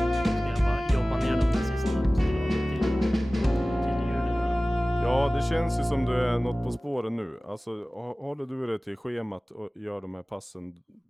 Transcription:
0.00 0.22 A#1 medium
0.00 0.17 F3 medium
0.00 0.17 A#3 medium
0.00 0.18 C4 medium
0.00 0.18 F4 medium
0.00 0.58 F4 loud
0.13 closed hi-hat soft
0.25 0.74 G#1 medium
0.25 snare loud
0.25 closed hi-hat medium
0.56 kick medium
0.56 closed hi-hat medium
0.60 0.93 F4 medium
0.78 0.82 G#1 soft
0.89 1.55 A1 medium
0.89 1.56 E4 medium
0.89 kick loud
0.89 closed hi-hat medium
1.20 1.45 G3 medium
1.20 1.46 B3 medium
1.20 1.46 C4 medium
1.20 1.46 E4 medium
1.20 closed hi-hat soft
1.41 kick medium
1.41 closed hi-hat soft
1.53 2.14 C2 medium
1.53 1.92 G4 medium
1.53 snare medium
1.53 closed hi-hat medium
1.84 2.75 F#3 medium
1.84 2.76 A3 medium
1.84 2.76 C4 medium
1.84 2.77 E4 medium
1.84 closed hi-hat medium
2.05 kick medium
2.18 2.78 D2 medium
2.18 3.09 F#4 medium
2.18 kick medium
2.18 snare soft
2.50 snare medium
2.79 3.41 C2 medium
2.79 3.04 F#3 medium
2.79 3.05 A3 medium
2.79 3.05 C4 medium
2.79 3.06 E4 medium
2.79 snare medium
3.01 snare medium
3.13 snare medium
3.33 snare medium
3.38 7.42 G3 medium
3.38 7.44 C4 medium
3.44 6.76 A#1 medium
3.44 7.46 C#4 medium
3.44 6.76 F4 medium
3.44 kick medium
3.44 ride medium
3.50 7.48 F4 medium

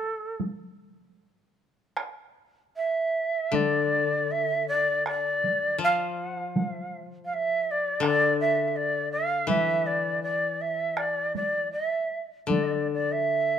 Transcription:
0.00 0.37 A4 medium
0.40 taiko high soft
1.97 taiko rim medium
2.76 3.56 E5 medium
3.52 5.80 D3 medium
3.52 4.32 D5 medium
3.52 taiko high medium
4.31 4.67 E5 medium
4.68 5.04 D5 medium
5.06 5.78 D5 medium
5.06 taiko rim medium
5.44 taiko high soft
5.78 8.01 F3 medium
5.83 6.25 F5 medium
6.25 6.36 F#5 medium
6.36 6.48 F5 medium
6.48 6.60 F#5 medium
6.56 taiko high medium
6.60 7.01 F5 medium
7.25 7.35 F5 medium
7.34 7.72 E5 medium
7.71 8.05 D5 medium
8.00 10.21 D3 medium
8.00 taiko rim medium
8.06 8.38 D5 medium
8.40 8.67 E5 medium
8.67 8.77 E5 medium
8.76 9.11 D5 medium
9.12 9.46 F5 medium
9.47 11.72 E3 medium
9.47 9.88 E5 medium
9.47 taiko high medium
9.86 10.22 D5 medium
10.23 10.62 D5 medium
10.61 10.99 E5 medium
10.97 11.35 D5 medium
10.97 taiko rim medium
11.35 11.70 D5 medium
11.35 taiko high soft
11.72 12.19 E5 medium
12.47 13.59 D3 medium
12.47 12.87 D5 medium
12.47 taiko high soft
12.93 13.13 D5 medium
13.12 13.59 E5 medium

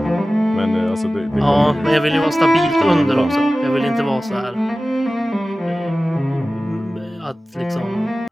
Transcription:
0.05 0.18 F3 medium
0.18 0.30 G3 medium
0.29 1.30 A3 medium
1.32 1.59 C#2 medium
1.59 1.85 A3 medium
1.84 1.92 E4 medium
2.10 2.22 C#4 medium
2.23 2.34 D4 medium
2.33 2.57 E4 medium
2.56 2.69 F4 medium
2.70 2.82 E4 medium
2.81 3.06 D4 medium
3.06 3.30 C4 medium
3.30 3.55 D4 medium
3.55 3.80 C4 medium
3.80 4.05 A#3 medium
4.05 4.30 A3 medium
4.30 4.38 G3 medium
4.54 4.67 A3 medium
4.69 4.81 A#3 medium
4.80 5.05 C4 medium
5.06 5.33 A#3 medium
5.32 5.60 G3 medium
5.60 5.87 F3 medium
5.88 6.16 E3 medium
6.16 6.44 C#3 medium
6.44 6.99 A2 medium
7.55 7.79 F3 medium
7.81 7.94 G3 medium
7.95 8.07 A3 medium
8.07 8.28 A#3 medium

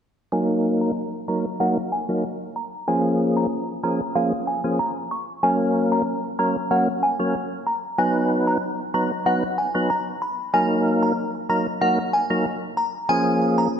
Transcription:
0.32 0.91 F#3 medium
0.32 0.92 A#3 medium
0.32 0.92 D#4 medium
0.32 0.92 A#4 medium
0.32 0.47 G#5 loud
0.81 0.94 A#5 medium
1.28 1.45 F#3 medium
1.28 1.46 A#3 medium
1.28 1.46 D#4 medium
1.28 1.46 A#4 medium
1.28 1.42 A#5 medium
1.60 1.77 F#3 medium
1.60 1.78 A#3 medium
1.60 1.78 D#4 medium
1.60 1.78 A#4 medium
1.60 1.74 F#5 medium
1.92 2.06 G#5 medium
2.09 2.24 F#3 medium
2.09 2.24 A#3 medium
2.09 2.25 D#4 medium
2.09 2.25 A#4 medium
2.56 2.70 A#5 medium
2.87 3.47 F3 medium
2.87 3.47 A#3 medium
2.87 3.47 C#4 medium
2.87 3.47 G#4 medium
2.87 3.02 G#5 loud
3.37 3.49 A#5 medium
3.83 4.01 F3 medium
3.83 4.01 A#3 medium
3.83 4.01 C#4 medium
3.83 4.01 G#4 medium
3.83 3.98 A#5 medium
4.15 4.33 F3 medium
4.15 4.33 A#3 medium
4.15 4.33 C#4 medium
4.15 4.33 G#4 medium
4.15 4.30 F5 medium
4.47 4.62 G#5 medium
4.64 4.80 F3 medium
4.64 4.80 A#3 medium
4.64 4.80 C#4 medium
4.64 4.80 G#4 medium
4.79 4.94 A#5 medium
5.11 5.25 C#6 medium
5.43 6.02 F#3 medium
5.43 6.02 A#3 medium
5.43 6.02 C#4 medium
5.43 6.02 A#4 medium
5.43 5.57 G#5 loud
5.92 6.05 A#5 medium
6.39 6.56 F#3 medium
6.39 6.56 A#3 medium
6.39 6.56 C#4 medium
6.39 6.56 A#4 medium
6.39 6.53 A#5 medium
6.71 6.88 F#3 medium
6.71 6.88 A#3 medium
6.71 6.88 C#4 medium
6.71 6.88 A#4 medium
6.71 6.85 F#5 medium
7.03 7.17 G#5 medium
7.19 7.35 F#3 medium
7.19 7.35 A#3 medium
7.19 7.35 C#4 medium
7.19 7.35 A#4 medium
7.67 7.81 A#5 medium
7.98 8.57 F#3 medium
7.98 8.57 B3 medium
7.98 8.58 D#4 medium
7.98 8.58 B4 medium
7.98 8.13 G#5 loud
8.47 8.60 A#5 medium
8.94 9.11 F#3 medium
8.94 9.12 B3 medium
8.94 9.12 D#4 medium
8.94 9.12 B4 medium
8.94 9.08 A#5 medium
9.26 9.43 F#3 medium
9.26 9.43 B3 medium
9.26 9.44 D#4 medium
9.26 9.44 B4 medium
9.26 9.40 F#5 medium
9.58 9.72 G#5 medium
9.75 9.90 F#3 medium
9.75 9.90 B3 medium
9.75 9.90 D#4 medium
9.75 9.91 B4 medium
9.90 10.04 A#5 medium
10.22 10.36 B5 medium
10.53 11.13 F#3 medium
10.53 11.13 A#3 medium
10.53 11.13 D#4 medium
10.53 11.13 A#4 medium
10.53 10.68 G#5 loud
11.03 11.15 A#5 medium
11.49 11.67 F#3 medium
11.49 11.67 A#3 medium
11.49 11.67 D#4 medium
11.49 11.67 A#4 medium
11.49 11.64 A#5 medium
11.81 11.99 F#3 medium
11.81 11.99 A#3 medium
11.81 11.99 D#4 medium
11.81 11.99 A#4 medium
11.81 11.96 F#5 medium
12.13 12.28 G#5 medium
12.30 12.46 F#3 medium
12.30 12.46 A#3 medium
12.30 12.46 D#4 medium
12.30 12.46 A#4 medium
12.77 12.91 A#5 medium
13.09 13.68 F3 medium
13.09 13.68 A#3 medium
13.09 13.68 C#4 medium
13.09 13.68 G#4 medium
13.09 13.23 G#5 loud
13.58 13.71 A#5 medium

